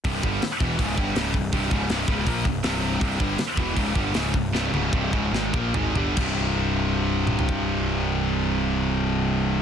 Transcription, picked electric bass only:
X:1
M:4/4
L:1/8
Q:1/4=154
K:none
V:1 name="Picked electric bass" clef=bass
C,,, G,,, z E,,, _D,,, G,,, D,,, C,,, | C,,, _D,,, C,,, D,,, _B,,, C,,, C,,,2 | C,,, G,,, z E,,, _D,,, G,,, D,,, C,,, | C,,, _D,,, C,,, D,,, _A,,, _B,,, A,,, G,,, |
C,,,8- | C,,,8 |]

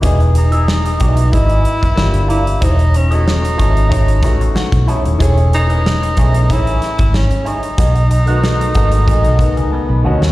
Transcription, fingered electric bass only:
X:1
M:4/4
L:1/16
Q:"Swing 16ths" 1/4=93
K:E
V:1 name="Fingered electric bass" clef=bass
E,,,6 B,,,2 G,,,2 z F,,, =G,,,4 | E,,,6 G,,,4 A,,,2 z B,,, z D,,, | E,,,6 B,,,2 A,,,2 z G,,,2 z3 | B,,,6 G,,,2 A,,, B,,, z C,, z B,,, =D,, ^D,, |]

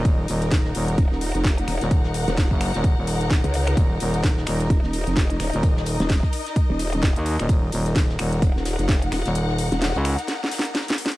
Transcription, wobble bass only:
X:1
M:4/4
L:1/16
Q:"Swing 16ths" 1/4=129
K:Ebm
V:1 name="Wobble bass" clef=bass
z8 E,,, E,,,2 F,,,3 E,,, z | z3 E,,,2 z8 D,,3 | z8 E,,, E,,,2 F,,,3 E,,, z | z3 E,,,2 z4 E,,,4 z3 |
z8 E,,, E,,,2 F,,,3 E,,, z | z3 E,,,2 z8 z3 |]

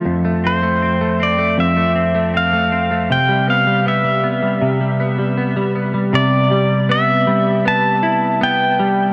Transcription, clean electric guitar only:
X:1
M:4/4
L:1/16
Q:1/4=79
K:C
V:1 name="Clean electric guitar"
F,, A, C A, C A, C A, F,, A, C A, C A, C A, | C, G, B, G, B, G, B, G, C, G, B, G, B, G, B, G, | C,2 G,2 B,2 G,2 B,2 E2 B,2 G,2 |]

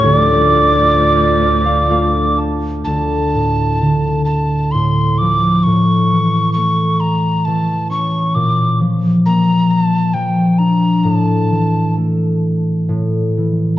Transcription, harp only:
X:1
M:3/4
L:1/16
Q:1/4=66
K:Dm
V:1 name="Harp"
z6 d f f2 a2 | z12 | z12 | z12 |
z12 |]
V:2 name="Harp" clef=bass
D,,8 [A,DF]4 | D,,2 A,,2 D,4 A,,2 F,2 | A,,2 E,2 A,4 E,2 ^C2 | B,,2 F,2 B,4 F,2 D2 |
A,,2 E,2 A,4 A,,2 E,2 |]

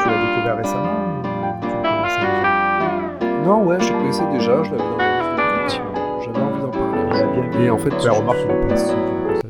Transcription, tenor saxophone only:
X:1
M:4/4
L:1/8
Q:1/4=153
K:Bblyd
V:1 name="Tenor saxophone"
F2 z6 | z E F _G =G4 | z8 | z _G E D3 z2 |
[K:Amix] z8 | z8 |]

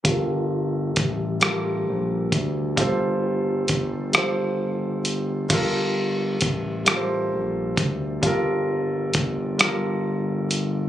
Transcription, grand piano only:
X:1
M:6/8
L:1/8
Q:3/8=44
K:Gm
V:1 name="Grand piano"
[G,FAB]2 z [G,FAB]2 z | [G,FAc]2 z [G,FAc]2 z | [G,FAB]2 z [G,FABc]2 z | [G,FAB]2 z [G,FAB]2 z |]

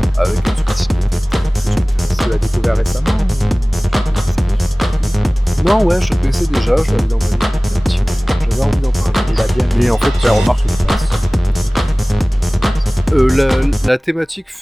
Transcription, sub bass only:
X:1
M:4/4
L:1/16
Q:1/4=138
K:Fm
V:1 name="Sub bass" clef=bass
z F,,, F,,, F,,, z F,,, F,,, F,,, z F,,, F,,, F,,, z F,,, F,,, F,,, | z F,,, F,,, F,,, z F,,, F,,, F,,, z F,,, F,,, F,,, z F,,, F,,, F,,, | z F,,, F,,, F,,, z F,,, F,,, F,,, z F,,, F,,, F,,, z F,,, F,,, F,,, | z F,,, F,,, F,,, z F,,, F,,, F,,, z F,,, F,,, F,,, z F,,, F,,, F,,, |
z F,,, F,,, F,,, z F,,, F,,, F,,, z F,,, F,,, F,,, z F,,, F,,, F,,, | z F,,, F,,, F,,, z F,,, F,,, F,,, z F,,, F,,, F,,, z F,,, F,,, F,,, | z F,,, F,,, F,,, z F,,, F,,, F,,, z F,,, F,,, F,,, z F,,, F,,, F,,, | z F,,, F,,, F,,, z F,,, F,,, F,,, z F,,, F,,, F,,, z F,,, F,,, F,,, |]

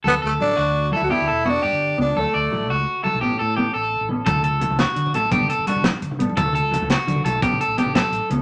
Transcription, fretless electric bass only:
X:1
M:12/8
L:1/16
Q:3/8=114
K:D
V:1 name="Fretless electric bass" clef=bass
D,,2 D,,2 A,,,2 D,,4- D,, D,, G,,, D,, E,,,4 G,, G,,,3 C,,2 | D,, z D,,2 A,,,2 C,,2 z3 B,,, A,,, A,, A,,4 A,,,3 A,,,3 | D,,3 C,,2 C,,2 z D,2 A,,,2 G,,,2 z G,,, z G,,,2 z G,,, z A,,, z | D,,3 C,,2 C,,2 z D,2 B,,,2 A,,,2 z A,,, z A,,,2 z A,,, z C,, z |]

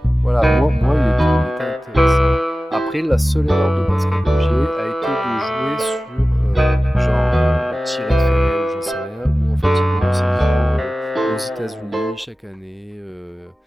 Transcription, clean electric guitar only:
X:1
M:4/4
L:1/8
Q:"Swing 16ths" 1/4=78
K:Bphr
V:1 name="Clean electric guitar"
z [^DFB] z [DFB] z [EGc] z [EGc] | z [FAd] z [FAd] z [Ace] z [Ace] | z [FB^d] z [FBd] z [Gce] z [Gce] | z [FAd] z [FAd] z [EAc] z [EAc] |]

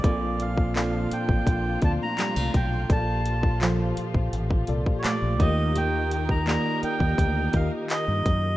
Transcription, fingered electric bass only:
X:1
M:4/4
L:1/16
Q:1/4=84
K:Bb
V:1 name="Fingered electric bass" clef=bass
B,,,6 z A,,, B,,,2 D,, z2 C,, _C,,2 | B,,,6 z B,,, A,,,2 C,, z2 B,,, E,,2- | E,,6 z E,, D,,2 E,, z2 G,, _G,,2 |]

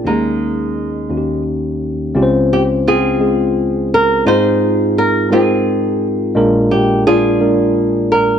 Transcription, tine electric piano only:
X:1
M:6/8
L:1/8
Q:3/8=57
K:Dblyd
V:1 name="Tine electric piano"
[B,DEGA]2 z [B,DE_G=G]2 z | [A,CDFGc]2 z [A,CFA]2 z | [A,CEFA]2 z [A,CEFB]2 z | [A,B,=DFB]2 z [A,B,DFB]2 z |]
V:2 name="Tine electric piano" clef=bass
[E,,E,]3 [E,,E,]3 | [D,,D,]6 | A,,6 | [B,,,B,,]6 |]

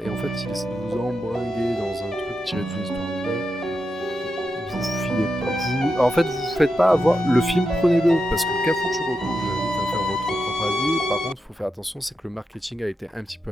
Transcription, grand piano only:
X:1
M:6/8
L:1/8
Q:3/8=54
K:Bm
V:1 name="Grand piano"
B,,, D B F G F | F,, C ^A F G F | B,,, B, B F G F | ^A,,, E c F G F |
B,,, D B F G F |]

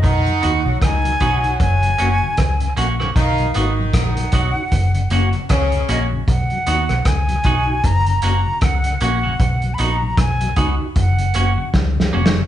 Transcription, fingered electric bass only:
X:1
M:4/4
L:1/16
Q:"Swing 16ths" 1/4=77
K:Blyd
V:1 name="Fingered electric bass" clef=bass
B,,, z D,, B,,, C,,2 B,,,2 F,,,2 F,,, z C,,2 A,,,2 | B,,,2 G,,,2 A,,,2 B,,, z F,,,2 F,,, z C,,2 A,,,2 | B,,, z D,, B,,, C,,2 B,,,2 F,,,2 F,,, z C,,2 A,,,2 | B,,,2 A,,,2 B,,,2 C,, z F,,,2 F,,, z C,,2 E,,,2 |]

